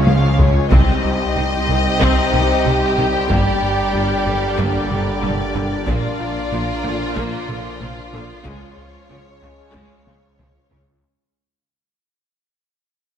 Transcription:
Already playing: double bass section C#2, detuned saw bass C#2, trombone section C#3 F3, cello section C#3, french horn section G#3 C#4, analog synth pad G#3 C#4 F4 C#5
0.06 analog synth bass C#3, viola section F3, violin section F4 F5, taiko high
0.38 analog synth bass C#2, viola section G#3, violin section G#4 C#5, taiko low
0.71 double bass section C2, analog synth bass C2, detuned saw bass C2, cello section C3, trombone section C3 G3, analog synth pad G3 D#4 G4 C5, french horn section C4 D#4, viola section C4, violin section G4 D#5, taiko
1.05 analog synth bass C2
1.36 double bass section C2, analog synth bass C2, cello section C3, viola section G3
1.68 double bass section C2, analog synth bass C2, cello section C3, viola section D#3
2.00 double bass section C2, analog synth bass C2, cello section C3, viola section C4, taiko
2.33 analog synth bass C2, double bass section C2, cello section C3, viola section D#3, taiko mid
2.65 analog synth bass C2, double bass section C2, cello section C3, viola section G3, taiko mid
2.97 analog synth bass C2, double bass section C2, cello section C3, viola section D#3, taiko mid
3.29 detuned saw bass G1, double bass section G1, cello section G2, analog synth bass G2, trombone section D3, viola section A#3, french horn section A#3 D4, analog synth pad D4 A#4, violin section D5, taiko
3.63 analog synth bass G2
3.93 double bass section G1, cello section G2, analog synth bass G2, viola section G3
4.26 double bass section G1, cello section G2, analog synth bass G2, viola section D3
4.57 double bass section G1, cello section G2, analog synth bass G2, viola section A#3, taiko
4.90 double bass section G1, cello section G2, analog synth bass G2, viola section D3, taiko mid
5.22 double bass section G1, analog synth bass G2, cello section G2, viola section G3, taiko mid
5.55 double bass section G1, cello section G2, analog synth bass G2, viola section D3, taiko mid
5.87 double bass section A#1, detuned saw bass A#1, cello section A#2, analog synth bass A#2, trombone section A#2 F3, analog synth pad A#3 F4, viola section A#3, violin section F4, taiko
6.20 analog synth bass A#2, taiko rim
6.52 double bass section A#1, analog synth bass A#2, cello section A#2, viola section F3
6.84 double bass section A#1, cello section A#2, analog synth bass A#2, viola section D3, taiko rim
7.16 double bass section A#1, cello section A#2, analog synth bass A#2, viola section A#3, taiko
7.48 double bass section A#1, cello section A#2, analog synth bass A#2, viola section D3, taiko mid
7.81 double bass section A#1, cello section A#2, analog synth bass A#2, viola section F3, taiko mid
8.13 double bass section A#1, cello section A#2, analog synth bass A#2, viola section D3, taiko mid
8.45 double bass section C#2, analog synth bass C#2, detuned saw bass C#2, cello section C#3, trombone section C#3, analog synth pad G#3 C#4 C#5, french horn section G#3 C#4, viola section G#3, violin section C#5, taiko
8.78 analog synth bass C#2
9.10 double bass section C#2, analog synth bass C#2, cello section C#3, viola section F3
9.42 analog synth bass C#2, double bass section C#2, cello section C#3, viola section C#3, taiko rim
9.74 double bass section C#2, analog synth bass C#2, cello section C#3, viola section G#3, taiko
10.07 double bass section C#2, analog synth bass C#2, cello section C#3, viola section C#3, taiko high
10.39 double bass section C#2, analog synth bass C#2, cello section C#3, viola section F3, taiko mid
10.71 analog synth bass C#2, double bass section C#2, cello section C#3, viola section C#3, taiko low

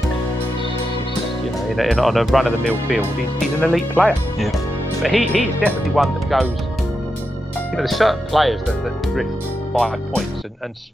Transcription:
0.02 fingered electric bass B1, upright piano B2 B3 D#4 F#4 C5 A#5, tonewheel organ F#3 B3 C#4 D#4 B4, string section D#4 F#4, kick, ride
0.06 string section B4
0.11 upright piano C#5
0.40 ride, tambourine
0.78 ride, tambourine
1.15 upright piano B3 D#4 F#4 B4 C5, snare, ride, tambourine
1.23 upright piano C#5
1.53 upright piano A#5, snare, ride
1.90 fingered electric bass C2, upright piano G#5, kick, ride, tambourine
2.27 fingered electric bass C#2, upright piano C#3 B3 D#4 F4 A#4 C5, tonewheel organ F3 B3 C#4 D#4 G#4, string section D#4 F4 A#4, kick, ride
2.35 upright piano C#5
2.66 string section G#4, ride, tambourine
3.03 string section B4, ride, tambourine
3.40 upright piano B3 D#4 F4 A#4 C#5, string section C#5, snare, ride, tambourine
3.79 string section C#5, ride
4.16 fingered electric bass F1, string section B4, kick, ride, tambourine
4.53 fingered electric bass F#1, tonewheel organ F#3 A#3 C#4 D#4 G#4, upright piano A#3 D#4 F#4 G#4 C#5, string section C#4 D#4 A#4, kick, snare
4.91 snare, tambourine
5.27 high tom, tambourine
5.65 upright piano A#3 D#4 F#4 G#4 C#5, mid tom, tambourine
5.85 mid tom
6.03 upright piano A#5, mid tom
6.22 floor tom
6.40 fingered electric bass F1, upright piano D#5, floor tom, tambourine
6.59 floor tom
6.78 fingered electric bass F#1, tonewheel organ F#3 C#4 F4 A#4, upright piano G#3 A#3 F4, kick, closed hi-hat
7.16 closed hi-hat, tambourine
7.53 upright piano F5, closed hi-hat, tambourine
7.75 upright piano D#5
7.90 fingered electric bass F1, upright piano C#5, snare, closed hi-hat, tambourine
8.28 fingered electric bass F1, upright piano A#4, closed hi-hat
8.60 upright piano G4
8.66 fingered electric bass F#1, upright piano G#4, kick, closed hi-hat, tambourine
8.97 upright piano A4
9.03 fingered electric bass G1, upright piano G3 C#4 F4 A#4, tonewheel organ G3 C#4 D#4 A4, kick, closed hi-hat
9.10 tonewheel organ A#4
9.41 upright piano G4, closed hi-hat, tambourine
9.78 closed hi-hat, tambourine
10.15 fingered electric bass F1, upright piano G3 C#4 F4, snare, closed hi-hat, tambourine

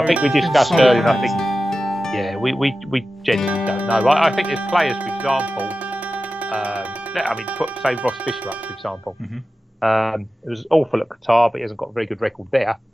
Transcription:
Already playing: guzheng B2, xiao E5
0.07 pipa A4
0.16 pipa G4, xiao G5
0.47 xiao A5
0.72 guzheng G3, xiao G5
0.77 pipa G4
1.07 guzheng D4
1.39 guzheng G4
1.72 pipa F#4, guzheng A4
1.90 pipa F4
2.04 pipa E4, guzheng D5
3.32 guzheng G3
3.38 guzheng D4
3.42 guzheng G4
3.47 pipa G4, xiao F#5
3.55 pipa G4
3.61 xiao G5
3.67 pipa G4
3.79 pipa G4
3.90 pipa G4
4.00 pipa G4
4.11 pipa G4
4.24 pipa G4
4.33 pipa G4
4.44 pipa G4
4.56 pipa G4
4.69 pipa G4
4.80 pipa G4
4.90 pipa G4
5.01 pipa G4
5.08 pipa G4
5.20 pipa G4
5.29 pipa G4
5.39 pipa G4
5.48 pipa G4
5.59 pipa G4
5.70 pipa G4
5.81 pipa G4
5.92 pipa G4
6.02 pipa G4
6.13 pipa G4
6.24 pipa G4
6.31 pipa G4
6.41 pipa G4
6.54 pipa G4
6.65 pipa G4
6.75 pipa G4
6.85 pipa G4
6.95 pipa G4
7.06 pipa G4
7.19 pipa G4
7.26 pipa G4
7.37 pipa G4
7.48 pipa G4
7.56 pipa G4
7.68 pipa G4
7.76 pipa G4
7.86 pipa G4
7.97 pipa G4
8.08 pipa G4
8.20 pipa G4
8.28 pipa G4
8.42 pipa G4
8.52 pipa G4
8.63 pipa G4

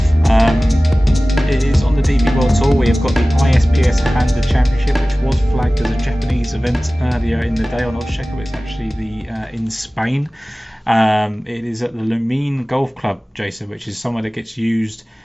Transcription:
Already playing: detuned saw bass D#2, ambient pad C4 A#4 D#5 G5
0.25 detuned saw bass G1, kick, cabasa
0.40 closed hi-hat
0.48 cross-stick
0.62 kick, closed hi-hat
0.70 detuned saw bass D#2, cabasa
0.85 closed hi-hat
0.92 detuned saw bass G1, ambient pad A#3 A4 F5, kick
1.07 closed hi-hat, low bongo
1.15 cabasa
1.30 closed hi-hat
1.37 cross-stick
1.52 closed hi-hat
1.60 cabasa
1.74 kick, closed hi-hat, low bongo
2.04 detuned saw bass G1, kick, cabasa
2.19 closed hi-hat
2.27 cross-stick
2.41 closed hi-hat
2.49 low bongo, cabasa
2.64 closed hi-hat
2.71 detuned saw bass A#1, ambient pad C4 A#4 D5 G5, kick
2.86 closed hi-hat, low bongo
2.94 cabasa
3.08 kick, closed hi-hat
3.16 detuned saw bass D2, cross-stick
3.30 closed hi-hat
3.38 cabasa
3.53 kick, closed hi-hat, low bongo
3.75 closed hi-hat
3.83 detuned saw bass F1, kick, cabasa
3.98 closed hi-hat
4.06 cross-stick
4.20 kick, closed hi-hat
4.28 cabasa
4.43 closed hi-hat
4.51 detuned saw bass G1, ambient pad A#3 A4 F5 G5, kick
4.65 closed hi-hat
4.87 closed hi-hat
4.95 cross-stick
5.10 closed hi-hat
5.32 kick, closed hi-hat
5.63 detuned saw bass G1, kick
5.77 closed hi-hat
5.85 cross-stick
5.99 closed hi-hat
6.22 closed hi-hat
6.30 detuned saw bass C2, ambient pad C4 A#4 D#5, kick
6.44 closed hi-hat
6.67 kick, closed hi-hat
6.75 detuned saw bass D#2, cross-stick
6.89 closed hi-hat
7.12 kick, closed hi-hat
7.42 detuned saw bass G1, kick
7.56 closed hi-hat
7.64 cross-stick
7.79 kick, closed hi-hat
7.87 detuned saw bass D#2
8.01 closed hi-hat
8.09 detuned saw bass G1, ambient pad A#3 A4 F5, kick
8.23 closed hi-hat
8.46 closed hi-hat
8.54 cross-stick
8.68 closed hi-hat
8.91 kick, closed hi-hat
9.21 detuned saw bass G1, kick
9.35 closed hi-hat
9.43 cross-stick
9.58 closed hi-hat
9.80 closed hi-hat
9.88 detuned saw bass A#1, ambient pad C4 A#4 D5, kick
10.03 closed hi-hat
10.25 kick, closed hi-hat
10.33 detuned saw bass D2, cross-stick
10.47 closed hi-hat
10.70 kick, closed hi-hat
10.92 closed hi-hat
11.00 kick
11.15 closed hi-hat
11.22 detuned saw bass G1, cross-stick
11.37 kick, closed hi-hat
11.59 closed hi-hat

